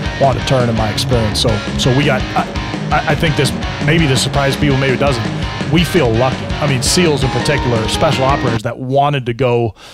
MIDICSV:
0, 0, Header, 1, 5, 480
1, 0, Start_track
1, 0, Tempo, 357995
1, 62, Time_signature, 4, 2, 24, 8
1, 11495, End_track
2, 0, Start_track
2, 0, Title_t, "Lead electric guitar"
2, 0, Program_c, 0, 29
2, 9698, Note_on_c, 0, 68, 84
2, 9706, Note_on_c, 0, 80, 112
2, 9908, Note_off_c, 0, 68, 0
2, 9933, Note_on_c, 0, 70, 86
2, 9934, Note_off_c, 0, 80, 0
2, 9940, Note_on_c, 0, 82, 98
2, 10591, Note_off_c, 0, 70, 0
2, 10650, Note_on_c, 0, 68, 75
2, 10662, Note_off_c, 0, 82, 0
2, 10663, Note_on_c, 0, 80, 102
2, 10862, Note_off_c, 0, 68, 0
2, 10869, Note_off_c, 0, 80, 0
2, 10886, Note_on_c, 0, 65, 65
2, 10889, Note_on_c, 0, 77, 77
2, 11100, Note_off_c, 0, 65, 0
2, 11122, Note_off_c, 0, 77, 0
2, 11139, Note_on_c, 0, 63, 77
2, 11146, Note_on_c, 0, 75, 91
2, 11347, Note_off_c, 0, 63, 0
2, 11378, Note_off_c, 0, 75, 0
2, 11378, Note_on_c, 0, 72, 90
2, 11384, Note_on_c, 0, 60, 67
2, 11495, Note_off_c, 0, 60, 0
2, 11495, Note_off_c, 0, 72, 0
2, 11495, End_track
3, 0, Start_track
3, 0, Title_t, "Distorted electric guitar"
3, 0, Program_c, 1, 30
3, 34, Note_on_c, 1, 51, 91
3, 45, Note_on_c, 1, 58, 96
3, 48, Note_on_c, 1, 63, 87
3, 270, Note_off_c, 1, 51, 0
3, 279, Note_off_c, 1, 58, 0
3, 281, Note_off_c, 1, 63, 0
3, 286, Note_on_c, 1, 51, 80
3, 294, Note_on_c, 1, 58, 89
3, 498, Note_off_c, 1, 51, 0
3, 501, Note_off_c, 1, 58, 0
3, 514, Note_on_c, 1, 51, 89
3, 517, Note_on_c, 1, 58, 97
3, 526, Note_on_c, 1, 63, 104
3, 743, Note_off_c, 1, 51, 0
3, 755, Note_off_c, 1, 58, 0
3, 759, Note_on_c, 1, 51, 65
3, 760, Note_off_c, 1, 63, 0
3, 771, Note_on_c, 1, 58, 69
3, 987, Note_off_c, 1, 51, 0
3, 992, Note_off_c, 1, 58, 0
3, 1020, Note_on_c, 1, 42, 91
3, 1034, Note_on_c, 1, 49, 90
3, 1038, Note_on_c, 1, 54, 91
3, 1247, Note_off_c, 1, 42, 0
3, 1254, Note_off_c, 1, 49, 0
3, 1256, Note_off_c, 1, 54, 0
3, 1273, Note_on_c, 1, 42, 70
3, 1277, Note_on_c, 1, 49, 75
3, 1471, Note_off_c, 1, 42, 0
3, 1479, Note_off_c, 1, 49, 0
3, 1487, Note_on_c, 1, 42, 92
3, 1496, Note_on_c, 1, 49, 96
3, 1497, Note_on_c, 1, 54, 91
3, 1720, Note_off_c, 1, 42, 0
3, 1725, Note_off_c, 1, 49, 0
3, 1725, Note_off_c, 1, 54, 0
3, 1738, Note_on_c, 1, 42, 66
3, 1738, Note_on_c, 1, 49, 82
3, 1956, Note_off_c, 1, 42, 0
3, 1956, Note_off_c, 1, 49, 0
3, 1979, Note_on_c, 1, 49, 94
3, 1983, Note_on_c, 1, 56, 85
3, 1991, Note_on_c, 1, 61, 101
3, 2202, Note_off_c, 1, 49, 0
3, 2203, Note_off_c, 1, 56, 0
3, 2213, Note_off_c, 1, 61, 0
3, 2218, Note_on_c, 1, 49, 75
3, 2219, Note_on_c, 1, 56, 90
3, 2430, Note_off_c, 1, 49, 0
3, 2437, Note_off_c, 1, 56, 0
3, 2446, Note_on_c, 1, 49, 88
3, 2457, Note_on_c, 1, 56, 99
3, 2459, Note_on_c, 1, 61, 112
3, 2681, Note_off_c, 1, 49, 0
3, 2686, Note_off_c, 1, 56, 0
3, 2687, Note_off_c, 1, 61, 0
3, 2703, Note_on_c, 1, 49, 67
3, 2713, Note_on_c, 1, 56, 71
3, 2917, Note_on_c, 1, 44, 83
3, 2919, Note_off_c, 1, 49, 0
3, 2921, Note_off_c, 1, 56, 0
3, 2925, Note_on_c, 1, 51, 85
3, 2937, Note_on_c, 1, 56, 95
3, 3156, Note_off_c, 1, 44, 0
3, 3160, Note_off_c, 1, 51, 0
3, 3166, Note_off_c, 1, 56, 0
3, 3179, Note_on_c, 1, 44, 69
3, 3182, Note_on_c, 1, 51, 73
3, 3398, Note_off_c, 1, 44, 0
3, 3399, Note_off_c, 1, 51, 0
3, 3417, Note_on_c, 1, 44, 95
3, 3418, Note_on_c, 1, 51, 96
3, 3426, Note_on_c, 1, 56, 88
3, 3632, Note_off_c, 1, 44, 0
3, 3641, Note_off_c, 1, 51, 0
3, 3648, Note_on_c, 1, 44, 69
3, 3651, Note_off_c, 1, 56, 0
3, 3657, Note_on_c, 1, 51, 85
3, 3873, Note_off_c, 1, 44, 0
3, 3877, Note_off_c, 1, 51, 0
3, 3892, Note_on_c, 1, 51, 81
3, 3895, Note_on_c, 1, 58, 83
3, 3904, Note_on_c, 1, 63, 101
3, 4111, Note_off_c, 1, 51, 0
3, 4120, Note_off_c, 1, 58, 0
3, 4127, Note_on_c, 1, 51, 76
3, 4130, Note_off_c, 1, 63, 0
3, 4136, Note_on_c, 1, 58, 79
3, 4340, Note_off_c, 1, 51, 0
3, 4356, Note_on_c, 1, 51, 100
3, 4357, Note_off_c, 1, 58, 0
3, 4374, Note_on_c, 1, 58, 108
3, 4377, Note_on_c, 1, 63, 96
3, 4584, Note_off_c, 1, 51, 0
3, 4600, Note_off_c, 1, 58, 0
3, 4600, Note_on_c, 1, 51, 69
3, 4608, Note_off_c, 1, 63, 0
3, 4616, Note_on_c, 1, 58, 75
3, 4830, Note_off_c, 1, 51, 0
3, 4838, Note_off_c, 1, 58, 0
3, 4848, Note_on_c, 1, 42, 85
3, 4857, Note_on_c, 1, 49, 90
3, 4862, Note_on_c, 1, 54, 105
3, 5071, Note_off_c, 1, 42, 0
3, 5087, Note_on_c, 1, 42, 72
3, 5088, Note_off_c, 1, 49, 0
3, 5090, Note_off_c, 1, 54, 0
3, 5101, Note_on_c, 1, 49, 85
3, 5314, Note_off_c, 1, 42, 0
3, 5321, Note_off_c, 1, 49, 0
3, 5343, Note_on_c, 1, 42, 93
3, 5357, Note_on_c, 1, 49, 106
3, 5363, Note_on_c, 1, 54, 100
3, 5571, Note_off_c, 1, 42, 0
3, 5578, Note_off_c, 1, 49, 0
3, 5581, Note_off_c, 1, 54, 0
3, 5597, Note_on_c, 1, 42, 72
3, 5604, Note_on_c, 1, 49, 82
3, 5808, Note_off_c, 1, 42, 0
3, 5809, Note_off_c, 1, 49, 0
3, 5825, Note_on_c, 1, 49, 92
3, 5838, Note_on_c, 1, 56, 86
3, 5854, Note_on_c, 1, 61, 87
3, 6053, Note_off_c, 1, 49, 0
3, 6059, Note_off_c, 1, 56, 0
3, 6067, Note_off_c, 1, 61, 0
3, 6071, Note_on_c, 1, 49, 77
3, 6084, Note_on_c, 1, 56, 79
3, 6286, Note_off_c, 1, 49, 0
3, 6293, Note_off_c, 1, 56, 0
3, 6309, Note_on_c, 1, 49, 104
3, 6317, Note_on_c, 1, 56, 99
3, 6322, Note_on_c, 1, 61, 107
3, 6535, Note_off_c, 1, 49, 0
3, 6539, Note_off_c, 1, 56, 0
3, 6541, Note_off_c, 1, 61, 0
3, 6555, Note_on_c, 1, 49, 63
3, 6566, Note_on_c, 1, 56, 79
3, 6768, Note_off_c, 1, 49, 0
3, 6774, Note_off_c, 1, 56, 0
3, 6799, Note_on_c, 1, 44, 95
3, 6809, Note_on_c, 1, 56, 100
3, 6810, Note_on_c, 1, 51, 95
3, 7014, Note_off_c, 1, 44, 0
3, 7015, Note_off_c, 1, 51, 0
3, 7025, Note_off_c, 1, 56, 0
3, 7030, Note_on_c, 1, 44, 65
3, 7032, Note_on_c, 1, 51, 78
3, 7246, Note_off_c, 1, 44, 0
3, 7247, Note_off_c, 1, 51, 0
3, 7261, Note_on_c, 1, 44, 92
3, 7274, Note_on_c, 1, 56, 104
3, 7275, Note_on_c, 1, 51, 102
3, 7491, Note_off_c, 1, 44, 0
3, 7498, Note_off_c, 1, 51, 0
3, 7498, Note_off_c, 1, 56, 0
3, 7529, Note_on_c, 1, 44, 72
3, 7535, Note_on_c, 1, 51, 80
3, 7736, Note_off_c, 1, 44, 0
3, 7739, Note_off_c, 1, 51, 0
3, 7758, Note_on_c, 1, 51, 82
3, 7762, Note_on_c, 1, 58, 88
3, 7764, Note_on_c, 1, 63, 99
3, 7980, Note_off_c, 1, 51, 0
3, 7982, Note_off_c, 1, 58, 0
3, 7983, Note_off_c, 1, 63, 0
3, 8002, Note_on_c, 1, 51, 79
3, 8011, Note_on_c, 1, 58, 80
3, 8212, Note_off_c, 1, 51, 0
3, 8217, Note_off_c, 1, 58, 0
3, 8241, Note_on_c, 1, 51, 94
3, 8247, Note_on_c, 1, 63, 104
3, 8253, Note_on_c, 1, 58, 99
3, 8462, Note_off_c, 1, 51, 0
3, 8464, Note_off_c, 1, 63, 0
3, 8467, Note_off_c, 1, 58, 0
3, 8491, Note_on_c, 1, 58, 75
3, 8497, Note_on_c, 1, 51, 65
3, 8697, Note_off_c, 1, 58, 0
3, 8700, Note_off_c, 1, 51, 0
3, 8726, Note_on_c, 1, 42, 87
3, 8727, Note_on_c, 1, 49, 96
3, 8735, Note_on_c, 1, 54, 98
3, 8944, Note_off_c, 1, 42, 0
3, 8944, Note_off_c, 1, 49, 0
3, 8948, Note_off_c, 1, 54, 0
3, 8965, Note_on_c, 1, 49, 74
3, 8966, Note_on_c, 1, 42, 67
3, 9173, Note_off_c, 1, 49, 0
3, 9174, Note_off_c, 1, 42, 0
3, 9200, Note_on_c, 1, 42, 90
3, 9208, Note_on_c, 1, 49, 94
3, 9216, Note_on_c, 1, 54, 95
3, 9420, Note_off_c, 1, 42, 0
3, 9425, Note_off_c, 1, 49, 0
3, 9428, Note_off_c, 1, 54, 0
3, 9446, Note_on_c, 1, 42, 67
3, 9457, Note_on_c, 1, 49, 82
3, 9653, Note_off_c, 1, 42, 0
3, 9659, Note_off_c, 1, 49, 0
3, 9670, Note_on_c, 1, 44, 87
3, 9692, Note_on_c, 1, 51, 100
3, 9709, Note_on_c, 1, 56, 97
3, 11322, Note_off_c, 1, 56, 0
3, 11331, Note_off_c, 1, 44, 0
3, 11338, Note_on_c, 1, 56, 91
3, 11339, Note_off_c, 1, 51, 0
3, 11355, Note_on_c, 1, 51, 74
3, 11375, Note_on_c, 1, 44, 73
3, 11495, Note_off_c, 1, 44, 0
3, 11495, Note_off_c, 1, 51, 0
3, 11495, Note_off_c, 1, 56, 0
3, 11495, End_track
4, 0, Start_track
4, 0, Title_t, "Picked electric bass"
4, 0, Program_c, 2, 34
4, 75, Note_on_c, 2, 31, 95
4, 253, Note_off_c, 2, 31, 0
4, 318, Note_on_c, 2, 31, 83
4, 495, Note_off_c, 2, 31, 0
4, 558, Note_on_c, 2, 31, 81
4, 735, Note_off_c, 2, 31, 0
4, 809, Note_on_c, 2, 31, 76
4, 982, Note_off_c, 2, 31, 0
4, 1043, Note_on_c, 2, 30, 92
4, 1218, Note_off_c, 2, 30, 0
4, 1275, Note_on_c, 2, 30, 95
4, 1454, Note_off_c, 2, 30, 0
4, 1516, Note_on_c, 2, 39, 91
4, 1995, Note_off_c, 2, 39, 0
4, 1995, Note_on_c, 2, 37, 86
4, 2174, Note_off_c, 2, 37, 0
4, 2232, Note_on_c, 2, 37, 84
4, 2412, Note_off_c, 2, 37, 0
4, 2473, Note_on_c, 2, 37, 81
4, 2653, Note_off_c, 2, 37, 0
4, 2705, Note_on_c, 2, 37, 83
4, 2888, Note_off_c, 2, 37, 0
4, 2946, Note_on_c, 2, 32, 92
4, 3129, Note_off_c, 2, 32, 0
4, 3175, Note_on_c, 2, 32, 85
4, 3362, Note_off_c, 2, 32, 0
4, 3434, Note_on_c, 2, 32, 99
4, 3614, Note_off_c, 2, 32, 0
4, 3659, Note_on_c, 2, 44, 86
4, 3908, Note_on_c, 2, 31, 94
4, 3928, Note_off_c, 2, 44, 0
4, 4090, Note_off_c, 2, 31, 0
4, 4133, Note_on_c, 2, 31, 98
4, 4321, Note_off_c, 2, 31, 0
4, 4388, Note_on_c, 2, 31, 92
4, 4571, Note_off_c, 2, 31, 0
4, 4613, Note_on_c, 2, 29, 75
4, 4802, Note_off_c, 2, 29, 0
4, 4870, Note_on_c, 2, 30, 88
4, 5052, Note_off_c, 2, 30, 0
4, 5100, Note_on_c, 2, 30, 90
4, 5286, Note_off_c, 2, 30, 0
4, 5347, Note_on_c, 2, 30, 100
4, 5714, Note_off_c, 2, 30, 0
4, 5824, Note_on_c, 2, 37, 89
4, 6009, Note_off_c, 2, 37, 0
4, 6052, Note_on_c, 2, 37, 89
4, 6242, Note_off_c, 2, 37, 0
4, 6315, Note_on_c, 2, 37, 85
4, 6496, Note_off_c, 2, 37, 0
4, 6542, Note_on_c, 2, 34, 76
4, 6728, Note_off_c, 2, 34, 0
4, 6797, Note_on_c, 2, 32, 94
4, 6977, Note_off_c, 2, 32, 0
4, 7028, Note_on_c, 2, 32, 89
4, 7212, Note_off_c, 2, 32, 0
4, 7275, Note_on_c, 2, 32, 96
4, 7456, Note_off_c, 2, 32, 0
4, 7511, Note_on_c, 2, 30, 84
4, 7759, Note_off_c, 2, 30, 0
4, 7759, Note_on_c, 2, 31, 89
4, 7939, Note_off_c, 2, 31, 0
4, 7981, Note_on_c, 2, 31, 97
4, 8167, Note_off_c, 2, 31, 0
4, 8232, Note_on_c, 2, 31, 87
4, 8415, Note_off_c, 2, 31, 0
4, 8468, Note_on_c, 2, 31, 84
4, 8652, Note_off_c, 2, 31, 0
4, 8715, Note_on_c, 2, 30, 82
4, 8896, Note_off_c, 2, 30, 0
4, 8960, Note_on_c, 2, 30, 90
4, 9140, Note_off_c, 2, 30, 0
4, 9197, Note_on_c, 2, 30, 102
4, 9560, Note_off_c, 2, 30, 0
4, 9682, Note_on_c, 2, 32, 95
4, 9873, Note_off_c, 2, 32, 0
4, 9919, Note_on_c, 2, 39, 89
4, 10111, Note_off_c, 2, 39, 0
4, 10155, Note_on_c, 2, 30, 91
4, 10545, Note_off_c, 2, 30, 0
4, 10642, Note_on_c, 2, 32, 94
4, 10832, Note_off_c, 2, 32, 0
4, 10864, Note_on_c, 2, 30, 105
4, 11061, Note_off_c, 2, 30, 0
4, 11118, Note_on_c, 2, 39, 99
4, 11309, Note_off_c, 2, 39, 0
4, 11349, Note_on_c, 2, 39, 93
4, 11495, Note_off_c, 2, 39, 0
4, 11495, End_track
5, 0, Start_track
5, 0, Title_t, "Drums"
5, 76, Note_on_c, 9, 36, 118
5, 78, Note_on_c, 9, 46, 61
5, 210, Note_off_c, 9, 36, 0
5, 213, Note_off_c, 9, 46, 0
5, 315, Note_on_c, 9, 38, 102
5, 435, Note_on_c, 9, 36, 98
5, 449, Note_off_c, 9, 38, 0
5, 558, Note_off_c, 9, 36, 0
5, 558, Note_on_c, 9, 36, 99
5, 561, Note_on_c, 9, 46, 58
5, 692, Note_off_c, 9, 36, 0
5, 695, Note_off_c, 9, 46, 0
5, 804, Note_on_c, 9, 38, 116
5, 939, Note_off_c, 9, 38, 0
5, 1040, Note_on_c, 9, 36, 109
5, 1049, Note_on_c, 9, 38, 58
5, 1174, Note_off_c, 9, 36, 0
5, 1183, Note_off_c, 9, 38, 0
5, 1291, Note_on_c, 9, 48, 64
5, 1425, Note_off_c, 9, 48, 0
5, 1516, Note_on_c, 9, 36, 117
5, 1524, Note_on_c, 9, 45, 100
5, 1650, Note_off_c, 9, 36, 0
5, 1658, Note_off_c, 9, 45, 0
5, 1764, Note_on_c, 9, 43, 95
5, 1899, Note_off_c, 9, 43, 0
5, 1994, Note_on_c, 9, 49, 102
5, 1996, Note_on_c, 9, 36, 105
5, 2128, Note_off_c, 9, 49, 0
5, 2130, Note_off_c, 9, 36, 0
5, 2243, Note_on_c, 9, 38, 100
5, 2354, Note_on_c, 9, 36, 91
5, 2377, Note_off_c, 9, 38, 0
5, 2469, Note_on_c, 9, 46, 59
5, 2472, Note_off_c, 9, 36, 0
5, 2472, Note_on_c, 9, 36, 91
5, 2603, Note_off_c, 9, 46, 0
5, 2606, Note_off_c, 9, 36, 0
5, 2721, Note_on_c, 9, 38, 117
5, 2855, Note_off_c, 9, 38, 0
5, 2952, Note_on_c, 9, 36, 104
5, 2953, Note_on_c, 9, 46, 57
5, 3086, Note_off_c, 9, 36, 0
5, 3087, Note_off_c, 9, 46, 0
5, 3194, Note_on_c, 9, 38, 105
5, 3328, Note_off_c, 9, 38, 0
5, 3429, Note_on_c, 9, 46, 63
5, 3431, Note_on_c, 9, 36, 112
5, 3563, Note_off_c, 9, 46, 0
5, 3565, Note_off_c, 9, 36, 0
5, 3669, Note_on_c, 9, 38, 111
5, 3803, Note_off_c, 9, 38, 0
5, 3901, Note_on_c, 9, 46, 60
5, 3907, Note_on_c, 9, 36, 108
5, 4035, Note_off_c, 9, 46, 0
5, 4042, Note_off_c, 9, 36, 0
5, 4152, Note_on_c, 9, 38, 102
5, 4267, Note_on_c, 9, 36, 89
5, 4286, Note_off_c, 9, 38, 0
5, 4377, Note_on_c, 9, 46, 59
5, 4386, Note_off_c, 9, 36, 0
5, 4386, Note_on_c, 9, 36, 92
5, 4511, Note_off_c, 9, 46, 0
5, 4520, Note_off_c, 9, 36, 0
5, 4629, Note_on_c, 9, 38, 113
5, 4763, Note_off_c, 9, 38, 0
5, 4857, Note_on_c, 9, 46, 60
5, 4868, Note_on_c, 9, 36, 106
5, 4991, Note_off_c, 9, 46, 0
5, 5002, Note_off_c, 9, 36, 0
5, 5112, Note_on_c, 9, 38, 103
5, 5246, Note_off_c, 9, 38, 0
5, 5339, Note_on_c, 9, 46, 65
5, 5349, Note_on_c, 9, 36, 109
5, 5473, Note_off_c, 9, 46, 0
5, 5483, Note_off_c, 9, 36, 0
5, 5583, Note_on_c, 9, 38, 115
5, 5717, Note_off_c, 9, 38, 0
5, 5810, Note_on_c, 9, 49, 100
5, 5827, Note_on_c, 9, 36, 115
5, 5944, Note_off_c, 9, 49, 0
5, 5961, Note_off_c, 9, 36, 0
5, 6061, Note_on_c, 9, 38, 97
5, 6191, Note_on_c, 9, 36, 93
5, 6195, Note_off_c, 9, 38, 0
5, 6304, Note_on_c, 9, 46, 58
5, 6313, Note_off_c, 9, 36, 0
5, 6313, Note_on_c, 9, 36, 90
5, 6438, Note_off_c, 9, 46, 0
5, 6447, Note_off_c, 9, 36, 0
5, 6558, Note_on_c, 9, 38, 106
5, 6692, Note_off_c, 9, 38, 0
5, 6797, Note_on_c, 9, 36, 107
5, 6800, Note_on_c, 9, 46, 59
5, 6931, Note_off_c, 9, 36, 0
5, 6934, Note_off_c, 9, 46, 0
5, 7040, Note_on_c, 9, 38, 102
5, 7174, Note_off_c, 9, 38, 0
5, 7275, Note_on_c, 9, 36, 114
5, 7277, Note_on_c, 9, 46, 62
5, 7410, Note_off_c, 9, 36, 0
5, 7411, Note_off_c, 9, 46, 0
5, 7517, Note_on_c, 9, 38, 115
5, 7651, Note_off_c, 9, 38, 0
5, 7747, Note_on_c, 9, 46, 54
5, 7754, Note_on_c, 9, 36, 118
5, 7881, Note_off_c, 9, 46, 0
5, 7888, Note_off_c, 9, 36, 0
5, 7997, Note_on_c, 9, 38, 113
5, 8115, Note_on_c, 9, 36, 96
5, 8131, Note_off_c, 9, 38, 0
5, 8228, Note_on_c, 9, 46, 54
5, 8234, Note_off_c, 9, 36, 0
5, 8234, Note_on_c, 9, 36, 84
5, 8362, Note_off_c, 9, 46, 0
5, 8368, Note_off_c, 9, 36, 0
5, 8474, Note_on_c, 9, 38, 108
5, 8608, Note_off_c, 9, 38, 0
5, 8705, Note_on_c, 9, 46, 63
5, 8717, Note_on_c, 9, 36, 101
5, 8839, Note_off_c, 9, 46, 0
5, 8851, Note_off_c, 9, 36, 0
5, 8959, Note_on_c, 9, 38, 112
5, 9093, Note_off_c, 9, 38, 0
5, 9198, Note_on_c, 9, 38, 71
5, 9199, Note_on_c, 9, 36, 112
5, 9332, Note_off_c, 9, 38, 0
5, 9333, Note_off_c, 9, 36, 0
5, 9441, Note_on_c, 9, 38, 98
5, 9575, Note_off_c, 9, 38, 0
5, 9671, Note_on_c, 9, 49, 118
5, 9678, Note_on_c, 9, 36, 123
5, 9806, Note_off_c, 9, 49, 0
5, 9813, Note_off_c, 9, 36, 0
5, 9920, Note_on_c, 9, 38, 111
5, 10054, Note_off_c, 9, 38, 0
5, 10155, Note_on_c, 9, 51, 76
5, 10160, Note_on_c, 9, 36, 119
5, 10289, Note_off_c, 9, 51, 0
5, 10294, Note_off_c, 9, 36, 0
5, 10400, Note_on_c, 9, 38, 116
5, 10520, Note_on_c, 9, 36, 88
5, 10535, Note_off_c, 9, 38, 0
5, 10641, Note_off_c, 9, 36, 0
5, 10641, Note_on_c, 9, 36, 103
5, 10645, Note_on_c, 9, 51, 75
5, 10775, Note_off_c, 9, 36, 0
5, 10779, Note_off_c, 9, 51, 0
5, 10895, Note_on_c, 9, 38, 123
5, 11030, Note_off_c, 9, 38, 0
5, 11118, Note_on_c, 9, 51, 80
5, 11120, Note_on_c, 9, 36, 125
5, 11252, Note_off_c, 9, 51, 0
5, 11254, Note_off_c, 9, 36, 0
5, 11362, Note_on_c, 9, 38, 119
5, 11495, Note_off_c, 9, 38, 0
5, 11495, End_track
0, 0, End_of_file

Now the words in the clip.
wanted to turn in my experience. So so we got. I, I think this maybe this surprises people, maybe it doesn't. We feel lucky. I mean, SEALs in particular, special operators that wanted to go